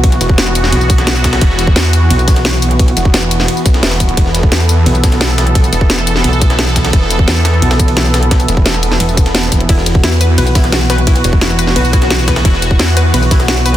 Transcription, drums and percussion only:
0.04 kick, closed hi-hat, ride
0.12 closed hi-hat, ride, tambourine
0.21 closed hi-hat, ride, tambourine
0.29 kick
0.38 snare, closed hi-hat, ride
0.47 snare, tambourine
0.55 closed hi-hat, ride, tambourine
0.64 snare
0.72 closed hi-hat, ride
0.81 tambourine
0.90 kick, closed hi-hat, ride, tambourine
0.98 snare, closed hi-hat
1.07 snare, closed hi-hat, ride
1.16 snare, tambourine
1.24 kick, snare, open hi-hat, ride, tambourine
1.33 snare, closed hi-hat, ride
1.41 kick, closed hi-hat, ride
1.50 snare
1.59 snare, closed hi-hat, ride, tambourine
1.67 kick
1.76 snare, closed hi-hat, ride
1.85 tambourine
1.93 closed hi-hat, ride, tambourine
2.10 closed hi-hat, ride
2.19 ride, tambourine
2.28 kick, snare, closed hi-hat, open hi-hat, tambourine
2.36 snare, closed hi-hat
2.45 snare, closed hi-hat, ride
2.54 ride, tambourine
2.62 open hi-hat, ride, tambourine
2.71 closed hi-hat
2.79 kick, closed hi-hat, ride
2.88 closed hi-hat, ride, tambourine
2.97 closed hi-hat, ride, tambourine
3.05 kick
3.14 snare, closed hi-hat, ride
3.23 snare, tambourine
3.31 closed hi-hat, ride, tambourine
3.40 snare
3.48 closed hi-hat, ride
3.57 tambourine
3.66 kick, closed hi-hat, ride, tambourine
3.74 snare, closed hi-hat
3.83 snare, closed hi-hat, ride
3.87 snare, ride
3.91 snare, ride, tambourine
4.00 kick, open hi-hat, ride, tambourine
4.09 closed hi-hat
4.17 kick, closed hi-hat, ride
4.26 snare
4.34 snare, closed hi-hat, ride, tambourine
4.43 kick
4.52 snare, closed hi-hat, ride
4.60 tambourine
4.69 closed hi-hat, ride, tambourine
4.86 closed hi-hat, ride
4.95 ride, tambourine
5.04 kick, snare, closed hi-hat, open hi-hat, tambourine
5.12 snare, closed hi-hat
5.21 snare, closed hi-hat, ride
5.29 ride, tambourine
5.38 snare, open hi-hat, ride, tambourine
5.47 closed hi-hat
5.55 kick, closed hi-hat, ride
5.64 closed hi-hat, ride, tambourine
5.73 closed hi-hat, ride, tambourine
5.81 kick
5.90 snare, closed hi-hat, ride
5.98 snare, tambourine
6.07 closed hi-hat, ride, tambourine
6.16 snare
6.24 closed hi-hat, ride
6.33 tambourine
6.41 kick, closed hi-hat, ride, tambourine
6.50 snare, closed hi-hat
6.59 snare, closed hi-hat, ride
6.67 snare, tambourine
6.76 kick, snare, open hi-hat, ride, tambourine
6.85 snare, closed hi-hat, ride
6.93 kick, closed hi-hat, ride
7.02 snare
7.10 snare, closed hi-hat, ride, tambourine
7.19 kick
7.28 snare, closed hi-hat, ride
7.36 tambourine
7.45 snare, closed hi-hat, ride, tambourine
7.54 ride
7.62 closed hi-hat, ride
7.71 snare, ride, tambourine
7.79 kick, closed hi-hat, ride, tambourine
7.88 closed hi-hat, ride
7.97 snare, closed hi-hat, ride
8.05 ride, tambourine
8.14 snare, open hi-hat, ride, tambourine
8.23 closed hi-hat
8.31 kick, snare, closed hi-hat, ride
8.40 closed hi-hat, ride, tambourine
8.48 closed hi-hat, ride, tambourine
8.57 kick
8.66 snare, closed hi-hat, ride
8.74 snare, tambourine
8.83 closed hi-hat, ride, tambourine
8.91 snare
9.00 closed hi-hat, ride
9.09 tambourine
9.17 kick, closed hi-hat, ride, tambourine
9.26 snare, closed hi-hat
9.35 snare, closed hi-hat, ride
9.43 snare, tambourine
9.52 kick, snare, open hi-hat, ride, tambourine
9.60 closed hi-hat
9.69 kick, closed hi-hat, ride
9.78 snare
9.86 snare, closed hi-hat, ride, tambourine
9.95 kick
10.04 snare, closed hi-hat, ride
10.12 tambourine
10.21 closed hi-hat, ride, tambourine
10.38 closed hi-hat, ride
10.47 ride, tambourine
10.55 kick, snare, closed hi-hat, open hi-hat, ride, tambourine
10.64 snare, closed hi-hat
10.72 snare, closed hi-hat, ride
10.81 ride, tambourine
10.90 snare, open hi-hat, ride, tambourine
10.98 closed hi-hat
11.07 kick, closed hi-hat, ride
11.16 closed hi-hat, ride, tambourine
11.24 closed hi-hat, ride, tambourine
11.33 kick
11.41 snare, closed hi-hat, ride
11.50 snare, tambourine
11.59 closed hi-hat, ride, tambourine
11.67 snare
11.76 closed hi-hat, ride
11.85 tambourine
11.93 kick, closed hi-hat, ride, tambourine
12.02 snare, closed hi-hat
12.10 snare, closed hi-hat, ride
12.19 snare, tambourine
12.28 kick, snare, open hi-hat, ride, tambourine
12.36 snare, closed hi-hat, ride
12.45 kick, closed hi-hat, ride
12.53 snare
12.62 snare, closed hi-hat, ride, tambourine
12.71 kick
12.79 snare, closed hi-hat, ride
12.88 tambourine
12.97 closed hi-hat, ride, tambourine
13.14 closed hi-hat, ride
13.22 ride, tambourine
13.31 kick, snare, closed hi-hat, open hi-hat, ride, tambourine
13.40 snare, closed hi-hat
13.48 snare, closed hi-hat, ride
13.57 ride, tambourine
13.66 open hi-hat, ride, tambourine

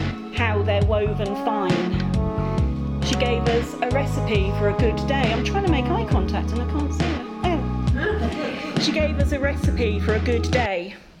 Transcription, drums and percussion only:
0.37 closed hi-hat
0.81 kick, closed hi-hat
1.26 closed hi-hat
1.70 snare, closed hi-hat
2.14 kick, closed hi-hat
2.58 kick, closed hi-hat
3.02 snare, closed hi-hat
3.26 closed hi-hat
3.47 snare, closed hi-hat
3.91 closed hi-hat
4.35 kick, closed hi-hat
4.79 kick, closed hi-hat
5.23 snare, closed hi-hat
5.67 kick, closed hi-hat
6.11 kick, closed hi-hat
6.56 closed hi-hat
6.79 closed hi-hat
7.00 snare, closed hi-hat
7.44 closed hi-hat
7.88 kick, closed hi-hat
8.32 closed hi-hat
8.77 snare, closed hi-hat
9.20 kick, closed hi-hat
9.64 kick, closed hi-hat
10.09 snare, closed hi-hat
10.32 closed hi-hat
10.53 snare, closed hi-hat

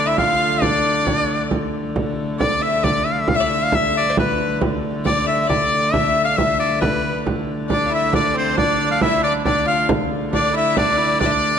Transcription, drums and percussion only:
0.18 frame drum
0.62 frame drum
0.84 frame drum
1.07 frame drum
1.30 frame drum
1.51 frame drum
1.74 frame drum
1.96 frame drum
2.40 frame drum
2.84 frame drum
3.06 frame drum
3.28 frame drum
3.72 frame drum
4.17 frame drum
4.39 frame drum
4.61 frame drum
5.05 frame drum
5.50 frame drum
5.72 frame drum
5.94 frame drum
6.38 frame drum
6.82 frame drum
7.27 frame drum
7.70 frame drum
8.13 frame drum
8.35 frame drum
8.58 frame drum
9.01 frame drum
9.45 frame drum
9.68 frame drum
9.89 frame drum
10.33 frame drum
10.77 frame drum
11.00 frame drum
11.21 frame drum
11.43 frame drum

